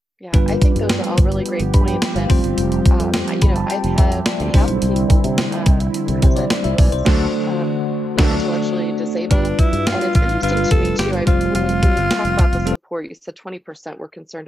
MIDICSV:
0, 0, Header, 1, 7, 480
1, 0, Start_track
1, 0, Tempo, 560748
1, 286, Time_signature, 4, 2, 24, 8
1, 10918, End_track
2, 0, Start_track
2, 0, Title_t, "Alto saxophone"
2, 0, Program_c, 0, 65
2, 7973, Note_on_c, 0, 62, 83
2, 8214, Note_on_c, 0, 64, 80
2, 8227, Note_off_c, 0, 62, 0
2, 8452, Note_on_c, 0, 65, 81
2, 8465, Note_off_c, 0, 64, 0
2, 8689, Note_off_c, 0, 65, 0
2, 8693, Note_on_c, 0, 65, 82
2, 8913, Note_off_c, 0, 65, 0
2, 8930, Note_on_c, 0, 65, 86
2, 9151, Note_off_c, 0, 65, 0
2, 9171, Note_on_c, 0, 69, 88
2, 9392, Note_off_c, 0, 69, 0
2, 9406, Note_on_c, 0, 67, 90
2, 9514, Note_off_c, 0, 67, 0
2, 9648, Note_on_c, 0, 65, 75
2, 9870, Note_off_c, 0, 65, 0
2, 9888, Note_on_c, 0, 65, 93
2, 10918, Note_off_c, 0, 65, 0
2, 10918, End_track
3, 0, Start_track
3, 0, Title_t, "Tine electric piano"
3, 0, Program_c, 1, 4
3, 282, Note_on_c, 1, 55, 81
3, 285, Note_on_c, 1, 62, 74
3, 289, Note_on_c, 1, 65, 70
3, 294, Note_on_c, 1, 71, 91
3, 427, Control_c, 1, 64, 127
3, 1035, Note_off_c, 1, 55, 0
3, 1037, Note_off_c, 1, 62, 0
3, 1039, Note_off_c, 1, 65, 0
3, 1041, Note_off_c, 1, 71, 0
3, 1488, Note_on_c, 1, 83, 60
3, 1601, Note_off_c, 1, 83, 0
3, 1609, Note_on_c, 1, 79, 67
3, 1836, Note_off_c, 1, 79, 0
3, 1845, Note_on_c, 1, 77, 61
3, 1960, Note_on_c, 1, 55, 79
3, 1963, Note_on_c, 1, 60, 72
3, 1967, Note_on_c, 1, 65, 70
3, 1969, Note_on_c, 1, 72, 85
3, 1977, Control_c, 1, 64, 0
3, 2074, Note_off_c, 1, 77, 0
3, 2132, Control_c, 1, 64, 127
3, 2731, Note_off_c, 1, 55, 0
3, 2732, Note_off_c, 1, 60, 0
3, 2734, Note_off_c, 1, 65, 0
3, 2735, Note_off_c, 1, 72, 0
3, 2928, Note_on_c, 1, 83, 62
3, 3039, Note_off_c, 1, 83, 0
3, 3047, Note_on_c, 1, 81, 65
3, 3158, Note_off_c, 1, 81, 0
3, 3162, Note_on_c, 1, 79, 71
3, 3387, Note_off_c, 1, 79, 0
3, 3404, Note_on_c, 1, 76, 70
3, 3628, Note_off_c, 1, 76, 0
3, 3643, Note_on_c, 1, 74, 70
3, 3882, Note_on_c, 1, 55, 80
3, 3884, Note_on_c, 1, 62, 74
3, 3887, Note_on_c, 1, 64, 76
3, 3893, Note_on_c, 1, 72, 88
3, 3898, Control_c, 1, 64, 0
3, 4063, Control_c, 1, 64, 127
3, 4091, Note_off_c, 1, 74, 0
3, 4652, Note_off_c, 1, 55, 0
3, 4653, Note_off_c, 1, 62, 0
3, 4655, Note_off_c, 1, 64, 0
3, 4657, Note_off_c, 1, 72, 0
3, 5327, Note_on_c, 1, 72, 56
3, 5440, Note_off_c, 1, 72, 0
3, 5444, Note_on_c, 1, 74, 68
3, 5673, Note_off_c, 1, 74, 0
3, 5683, Note_on_c, 1, 76, 67
3, 5799, Note_off_c, 1, 76, 0
3, 5807, Note_on_c, 1, 74, 65
3, 5920, Note_off_c, 1, 74, 0
3, 5925, Note_on_c, 1, 72, 64
3, 6034, Note_off_c, 1, 72, 0
3, 6036, Note_on_c, 1, 57, 93
3, 6038, Note_on_c, 1, 62, 98
3, 6041, Note_on_c, 1, 66, 95
3, 6045, Note_on_c, 1, 72, 93
3, 6055, Control_c, 1, 64, 0
3, 6203, Note_off_c, 1, 57, 0
3, 6205, Note_off_c, 1, 62, 0
3, 6206, Note_off_c, 1, 66, 0
3, 6207, Control_c, 1, 64, 127
3, 6209, Note_off_c, 1, 72, 0
3, 6997, Note_on_c, 1, 57, 98
3, 7002, Note_on_c, 1, 62, 99
3, 7007, Note_on_c, 1, 66, 102
3, 7164, Note_off_c, 1, 57, 0
3, 7167, Note_off_c, 1, 62, 0
3, 7170, Note_off_c, 1, 66, 0
3, 7960, Note_on_c, 1, 55, 65
3, 7965, Note_on_c, 1, 62, 63
3, 7968, Note_on_c, 1, 65, 60
3, 7971, Note_on_c, 1, 71, 76
3, 7977, Control_c, 1, 64, 0
3, 8116, Control_c, 1, 64, 127
3, 8714, Note_off_c, 1, 55, 0
3, 8717, Note_off_c, 1, 62, 0
3, 8718, Note_off_c, 1, 65, 0
3, 8720, Note_off_c, 1, 71, 0
3, 8919, Note_on_c, 1, 55, 67
3, 8923, Note_on_c, 1, 62, 62
3, 8926, Note_on_c, 1, 65, 64
3, 8931, Note_on_c, 1, 71, 75
3, 9486, Note_off_c, 1, 55, 0
3, 9488, Note_off_c, 1, 62, 0
3, 9489, Note_off_c, 1, 65, 0
3, 9492, Note_off_c, 1, 71, 0
3, 9638, Note_on_c, 1, 55, 68
3, 9644, Note_on_c, 1, 60, 59
3, 9645, Note_on_c, 1, 65, 59
3, 9651, Note_on_c, 1, 72, 72
3, 9658, Control_c, 1, 64, 0
3, 9812, Control_c, 1, 64, 127
3, 10410, Note_off_c, 1, 55, 0
3, 10413, Note_off_c, 1, 60, 0
3, 10414, Note_off_c, 1, 65, 0
3, 10416, Note_off_c, 1, 72, 0
3, 10834, Note_on_c, 1, 55, 81
3, 10836, Note_on_c, 1, 60, 73
3, 10840, Note_on_c, 1, 65, 77
3, 10844, Note_on_c, 1, 69, 93
3, 10918, Note_off_c, 1, 55, 0
3, 10918, Note_off_c, 1, 60, 0
3, 10918, Note_off_c, 1, 65, 0
3, 10918, Note_off_c, 1, 69, 0
3, 10918, End_track
4, 0, Start_track
4, 0, Title_t, "Analog polysynth"
4, 0, Program_c, 2, 90
4, 6045, Note_on_c, 2, 54, 99
4, 6045, Note_on_c, 2, 69, 102
4, 6046, Note_on_c, 2, 62, 105
4, 6209, Note_off_c, 2, 54, 0
4, 6209, Note_off_c, 2, 62, 0
4, 6209, Note_off_c, 2, 69, 0
4, 7006, Note_on_c, 2, 62, 102
4, 7006, Note_on_c, 2, 69, 99
4, 7007, Note_on_c, 2, 54, 100
4, 7169, Note_off_c, 2, 62, 0
4, 7169, Note_off_c, 2, 69, 0
4, 7170, Note_off_c, 2, 54, 0
4, 10918, End_track
5, 0, Start_track
5, 0, Title_t, "Analog synth pad"
5, 0, Program_c, 3, 89
5, 281, Note_on_c, 3, 67, 91
5, 285, Note_on_c, 3, 53, 82
5, 285, Note_on_c, 3, 59, 75
5, 1949, Note_off_c, 3, 59, 0
5, 1970, Note_on_c, 3, 60, 74
5, 3849, Note_off_c, 3, 67, 0
5, 3851, Note_off_c, 3, 53, 0
5, 3893, Note_on_c, 3, 50, 80
5, 3893, Note_on_c, 3, 64, 90
5, 6028, Note_off_c, 3, 50, 0
5, 6028, Note_off_c, 3, 64, 0
5, 6045, Note_on_c, 3, 50, 82
5, 6045, Note_on_c, 3, 66, 87
5, 7934, Note_off_c, 3, 60, 0
5, 7946, Note_off_c, 3, 50, 0
5, 7947, Note_off_c, 3, 66, 0
5, 10918, End_track
6, 0, Start_track
6, 0, Title_t, "Fretless electric bass"
6, 0, Program_c, 4, 35
6, 290, Note_on_c, 4, 31, 86
6, 468, Note_off_c, 4, 31, 0
6, 648, Note_on_c, 4, 43, 92
6, 827, Note_off_c, 4, 43, 0
6, 1009, Note_on_c, 4, 31, 92
6, 1188, Note_off_c, 4, 31, 0
6, 1369, Note_on_c, 4, 31, 85
6, 1458, Note_off_c, 4, 31, 0
6, 1490, Note_on_c, 4, 43, 91
6, 1669, Note_off_c, 4, 43, 0
6, 1845, Note_on_c, 4, 31, 85
6, 1935, Note_off_c, 4, 31, 0
6, 1967, Note_on_c, 4, 29, 86
6, 2056, Note_off_c, 4, 29, 0
6, 2088, Note_on_c, 4, 31, 75
6, 2177, Note_off_c, 4, 31, 0
6, 2205, Note_on_c, 4, 29, 93
6, 2386, Note_off_c, 4, 29, 0
6, 2566, Note_on_c, 4, 41, 89
6, 2746, Note_off_c, 4, 41, 0
6, 2926, Note_on_c, 4, 31, 79
6, 3106, Note_off_c, 4, 31, 0
6, 3287, Note_on_c, 4, 29, 87
6, 3377, Note_off_c, 4, 29, 0
6, 3408, Note_on_c, 4, 41, 91
6, 3587, Note_off_c, 4, 41, 0
6, 3767, Note_on_c, 4, 38, 75
6, 3856, Note_off_c, 4, 38, 0
6, 3886, Note_on_c, 4, 36, 84
6, 3976, Note_off_c, 4, 36, 0
6, 4009, Note_on_c, 4, 35, 85
6, 4098, Note_off_c, 4, 35, 0
6, 4130, Note_on_c, 4, 36, 99
6, 4308, Note_off_c, 4, 36, 0
6, 4488, Note_on_c, 4, 48, 87
6, 4667, Note_off_c, 4, 48, 0
6, 4848, Note_on_c, 4, 36, 79
6, 5028, Note_off_c, 4, 36, 0
6, 5209, Note_on_c, 4, 36, 89
6, 5298, Note_off_c, 4, 36, 0
6, 5330, Note_on_c, 4, 48, 92
6, 5509, Note_off_c, 4, 48, 0
6, 5691, Note_on_c, 4, 36, 78
6, 5779, Note_off_c, 4, 36, 0
6, 5808, Note_on_c, 4, 35, 85
6, 5897, Note_off_c, 4, 35, 0
6, 5931, Note_on_c, 4, 36, 78
6, 6019, Note_off_c, 4, 36, 0
6, 6045, Note_on_c, 4, 38, 92
6, 6209, Note_off_c, 4, 38, 0
6, 7006, Note_on_c, 4, 38, 93
6, 7169, Note_off_c, 4, 38, 0
6, 7967, Note_on_c, 4, 31, 85
6, 8147, Note_off_c, 4, 31, 0
6, 8325, Note_on_c, 4, 43, 82
6, 8505, Note_off_c, 4, 43, 0
6, 8690, Note_on_c, 4, 33, 71
6, 8868, Note_off_c, 4, 33, 0
6, 8926, Note_on_c, 4, 31, 80
6, 9106, Note_off_c, 4, 31, 0
6, 9169, Note_on_c, 4, 29, 75
6, 9348, Note_off_c, 4, 29, 0
6, 9405, Note_on_c, 4, 31, 81
6, 9585, Note_off_c, 4, 31, 0
6, 9647, Note_on_c, 4, 29, 86
6, 9826, Note_off_c, 4, 29, 0
6, 9882, Note_on_c, 4, 29, 83
6, 10154, Note_off_c, 4, 29, 0
6, 10243, Note_on_c, 4, 31, 75
6, 10334, Note_off_c, 4, 31, 0
6, 10482, Note_on_c, 4, 29, 82
6, 10574, Note_off_c, 4, 29, 0
6, 10721, Note_on_c, 4, 29, 85
6, 10903, Note_off_c, 4, 29, 0
6, 10918, End_track
7, 0, Start_track
7, 0, Title_t, "Drums"
7, 288, Note_on_c, 9, 42, 83
7, 289, Note_on_c, 9, 36, 107
7, 373, Note_off_c, 9, 42, 0
7, 374, Note_off_c, 9, 36, 0
7, 410, Note_on_c, 9, 42, 48
7, 495, Note_off_c, 9, 42, 0
7, 527, Note_on_c, 9, 36, 88
7, 530, Note_on_c, 9, 42, 66
7, 613, Note_off_c, 9, 36, 0
7, 615, Note_off_c, 9, 42, 0
7, 650, Note_on_c, 9, 42, 48
7, 736, Note_off_c, 9, 42, 0
7, 766, Note_on_c, 9, 38, 103
7, 766, Note_on_c, 9, 42, 94
7, 852, Note_off_c, 9, 38, 0
7, 852, Note_off_c, 9, 42, 0
7, 889, Note_on_c, 9, 42, 48
7, 974, Note_off_c, 9, 42, 0
7, 1006, Note_on_c, 9, 42, 82
7, 1008, Note_on_c, 9, 36, 101
7, 1092, Note_off_c, 9, 42, 0
7, 1093, Note_off_c, 9, 36, 0
7, 1127, Note_on_c, 9, 42, 43
7, 1212, Note_off_c, 9, 42, 0
7, 1246, Note_on_c, 9, 42, 72
7, 1332, Note_off_c, 9, 42, 0
7, 1366, Note_on_c, 9, 42, 44
7, 1452, Note_off_c, 9, 42, 0
7, 1486, Note_on_c, 9, 42, 72
7, 1489, Note_on_c, 9, 36, 82
7, 1572, Note_off_c, 9, 42, 0
7, 1574, Note_off_c, 9, 36, 0
7, 1607, Note_on_c, 9, 42, 48
7, 1692, Note_off_c, 9, 42, 0
7, 1728, Note_on_c, 9, 38, 93
7, 1729, Note_on_c, 9, 42, 91
7, 1814, Note_off_c, 9, 38, 0
7, 1814, Note_off_c, 9, 42, 0
7, 1848, Note_on_c, 9, 42, 40
7, 1933, Note_off_c, 9, 42, 0
7, 1967, Note_on_c, 9, 36, 98
7, 1968, Note_on_c, 9, 46, 71
7, 2052, Note_off_c, 9, 36, 0
7, 2054, Note_off_c, 9, 46, 0
7, 2088, Note_on_c, 9, 42, 48
7, 2173, Note_off_c, 9, 42, 0
7, 2206, Note_on_c, 9, 42, 88
7, 2292, Note_off_c, 9, 42, 0
7, 2326, Note_on_c, 9, 42, 51
7, 2412, Note_off_c, 9, 42, 0
7, 2444, Note_on_c, 9, 36, 84
7, 2444, Note_on_c, 9, 42, 68
7, 2530, Note_off_c, 9, 36, 0
7, 2530, Note_off_c, 9, 42, 0
7, 2566, Note_on_c, 9, 42, 52
7, 2652, Note_off_c, 9, 42, 0
7, 2685, Note_on_c, 9, 38, 104
7, 2685, Note_on_c, 9, 42, 96
7, 2770, Note_off_c, 9, 38, 0
7, 2770, Note_off_c, 9, 42, 0
7, 2805, Note_on_c, 9, 42, 52
7, 2890, Note_off_c, 9, 42, 0
7, 2923, Note_on_c, 9, 42, 85
7, 2926, Note_on_c, 9, 36, 95
7, 3009, Note_off_c, 9, 42, 0
7, 3012, Note_off_c, 9, 36, 0
7, 3045, Note_on_c, 9, 42, 43
7, 3130, Note_off_c, 9, 42, 0
7, 3166, Note_on_c, 9, 42, 74
7, 3252, Note_off_c, 9, 42, 0
7, 3285, Note_on_c, 9, 42, 46
7, 3371, Note_off_c, 9, 42, 0
7, 3405, Note_on_c, 9, 42, 74
7, 3408, Note_on_c, 9, 36, 83
7, 3491, Note_off_c, 9, 42, 0
7, 3493, Note_off_c, 9, 36, 0
7, 3525, Note_on_c, 9, 42, 48
7, 3610, Note_off_c, 9, 42, 0
7, 3645, Note_on_c, 9, 38, 97
7, 3645, Note_on_c, 9, 42, 90
7, 3730, Note_off_c, 9, 38, 0
7, 3731, Note_off_c, 9, 42, 0
7, 3765, Note_on_c, 9, 42, 41
7, 3851, Note_off_c, 9, 42, 0
7, 3885, Note_on_c, 9, 36, 93
7, 3886, Note_on_c, 9, 46, 74
7, 3971, Note_off_c, 9, 36, 0
7, 3971, Note_off_c, 9, 46, 0
7, 4004, Note_on_c, 9, 42, 51
7, 4090, Note_off_c, 9, 42, 0
7, 4124, Note_on_c, 9, 42, 83
7, 4210, Note_off_c, 9, 42, 0
7, 4246, Note_on_c, 9, 42, 52
7, 4332, Note_off_c, 9, 42, 0
7, 4365, Note_on_c, 9, 36, 85
7, 4366, Note_on_c, 9, 42, 64
7, 4451, Note_off_c, 9, 36, 0
7, 4452, Note_off_c, 9, 42, 0
7, 4487, Note_on_c, 9, 42, 52
7, 4572, Note_off_c, 9, 42, 0
7, 4605, Note_on_c, 9, 38, 110
7, 4605, Note_on_c, 9, 42, 94
7, 4690, Note_off_c, 9, 38, 0
7, 4690, Note_off_c, 9, 42, 0
7, 4729, Note_on_c, 9, 42, 49
7, 4814, Note_off_c, 9, 42, 0
7, 4845, Note_on_c, 9, 42, 82
7, 4847, Note_on_c, 9, 36, 97
7, 4930, Note_off_c, 9, 42, 0
7, 4933, Note_off_c, 9, 36, 0
7, 4967, Note_on_c, 9, 42, 42
7, 5053, Note_off_c, 9, 42, 0
7, 5087, Note_on_c, 9, 42, 74
7, 5173, Note_off_c, 9, 42, 0
7, 5206, Note_on_c, 9, 42, 42
7, 5292, Note_off_c, 9, 42, 0
7, 5327, Note_on_c, 9, 42, 73
7, 5329, Note_on_c, 9, 36, 85
7, 5412, Note_off_c, 9, 42, 0
7, 5414, Note_off_c, 9, 36, 0
7, 5448, Note_on_c, 9, 42, 49
7, 5534, Note_off_c, 9, 42, 0
7, 5567, Note_on_c, 9, 38, 93
7, 5567, Note_on_c, 9, 42, 90
7, 5652, Note_off_c, 9, 38, 0
7, 5653, Note_off_c, 9, 42, 0
7, 5685, Note_on_c, 9, 42, 42
7, 5770, Note_off_c, 9, 42, 0
7, 5807, Note_on_c, 9, 36, 88
7, 5807, Note_on_c, 9, 46, 72
7, 5892, Note_off_c, 9, 36, 0
7, 5892, Note_off_c, 9, 46, 0
7, 5926, Note_on_c, 9, 42, 50
7, 6012, Note_off_c, 9, 42, 0
7, 6045, Note_on_c, 9, 38, 99
7, 6045, Note_on_c, 9, 49, 73
7, 6046, Note_on_c, 9, 36, 96
7, 6131, Note_off_c, 9, 38, 0
7, 6131, Note_off_c, 9, 49, 0
7, 6132, Note_off_c, 9, 36, 0
7, 7007, Note_on_c, 9, 36, 100
7, 7007, Note_on_c, 9, 38, 95
7, 7007, Note_on_c, 9, 49, 78
7, 7092, Note_off_c, 9, 36, 0
7, 7092, Note_off_c, 9, 38, 0
7, 7092, Note_off_c, 9, 49, 0
7, 7967, Note_on_c, 9, 36, 96
7, 7967, Note_on_c, 9, 42, 85
7, 8053, Note_off_c, 9, 36, 0
7, 8053, Note_off_c, 9, 42, 0
7, 8089, Note_on_c, 9, 42, 49
7, 8174, Note_off_c, 9, 42, 0
7, 8206, Note_on_c, 9, 36, 84
7, 8210, Note_on_c, 9, 42, 63
7, 8292, Note_off_c, 9, 36, 0
7, 8296, Note_off_c, 9, 42, 0
7, 8329, Note_on_c, 9, 42, 47
7, 8415, Note_off_c, 9, 42, 0
7, 8447, Note_on_c, 9, 38, 100
7, 8447, Note_on_c, 9, 42, 88
7, 8533, Note_off_c, 9, 38, 0
7, 8533, Note_off_c, 9, 42, 0
7, 8571, Note_on_c, 9, 42, 49
7, 8657, Note_off_c, 9, 42, 0
7, 8687, Note_on_c, 9, 42, 74
7, 8688, Note_on_c, 9, 36, 93
7, 8773, Note_off_c, 9, 42, 0
7, 8774, Note_off_c, 9, 36, 0
7, 8809, Note_on_c, 9, 42, 42
7, 8895, Note_off_c, 9, 42, 0
7, 8930, Note_on_c, 9, 42, 68
7, 9016, Note_off_c, 9, 42, 0
7, 9047, Note_on_c, 9, 42, 41
7, 9133, Note_off_c, 9, 42, 0
7, 9166, Note_on_c, 9, 42, 67
7, 9169, Note_on_c, 9, 36, 84
7, 9252, Note_off_c, 9, 42, 0
7, 9254, Note_off_c, 9, 36, 0
7, 9288, Note_on_c, 9, 42, 43
7, 9373, Note_off_c, 9, 42, 0
7, 9409, Note_on_c, 9, 38, 86
7, 9409, Note_on_c, 9, 42, 88
7, 9494, Note_off_c, 9, 38, 0
7, 9495, Note_off_c, 9, 42, 0
7, 9527, Note_on_c, 9, 42, 40
7, 9613, Note_off_c, 9, 42, 0
7, 9646, Note_on_c, 9, 36, 95
7, 9646, Note_on_c, 9, 42, 70
7, 9732, Note_off_c, 9, 36, 0
7, 9732, Note_off_c, 9, 42, 0
7, 9766, Note_on_c, 9, 42, 47
7, 9851, Note_off_c, 9, 42, 0
7, 9886, Note_on_c, 9, 42, 83
7, 9971, Note_off_c, 9, 42, 0
7, 10005, Note_on_c, 9, 42, 50
7, 10091, Note_off_c, 9, 42, 0
7, 10124, Note_on_c, 9, 36, 79
7, 10124, Note_on_c, 9, 42, 64
7, 10209, Note_off_c, 9, 36, 0
7, 10210, Note_off_c, 9, 42, 0
7, 10246, Note_on_c, 9, 42, 45
7, 10331, Note_off_c, 9, 42, 0
7, 10364, Note_on_c, 9, 38, 99
7, 10364, Note_on_c, 9, 42, 91
7, 10449, Note_off_c, 9, 38, 0
7, 10449, Note_off_c, 9, 42, 0
7, 10485, Note_on_c, 9, 42, 47
7, 10570, Note_off_c, 9, 42, 0
7, 10602, Note_on_c, 9, 42, 77
7, 10606, Note_on_c, 9, 36, 93
7, 10688, Note_off_c, 9, 42, 0
7, 10691, Note_off_c, 9, 36, 0
7, 10724, Note_on_c, 9, 42, 42
7, 10809, Note_off_c, 9, 42, 0
7, 10843, Note_on_c, 9, 42, 69
7, 10918, Note_off_c, 9, 42, 0
7, 10918, End_track
0, 0, End_of_file